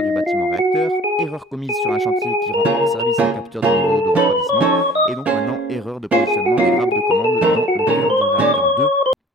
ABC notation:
X:1
M:4/4
L:1/8
Q:"Swing" 1/4=184
K:Bbm
V:1 name="Tonewheel organ"
E F2 G3 A z | z2 A G2 A2 B- | B2 B z3 B =A- | =A _c2 ^c3 e z |
z4 z F A G | F G A B =A B (3A G A | B c d =d _d3 c |]
V:2 name="Hollow-body jazz guitar"
z8 | z8 | [D,B,FA] z2 [D,B,FA] z2 [D,B,FA]2 | z [F,^CE=A] z2 [F,CEA] z3 |
[B,DAc]3 z2 [B,DAc] z2 | [C,G,B,E] z4 [F,,E,=A,C] z2 | [B,,E,A,D] z2 [B,,E,A,D] z4 |]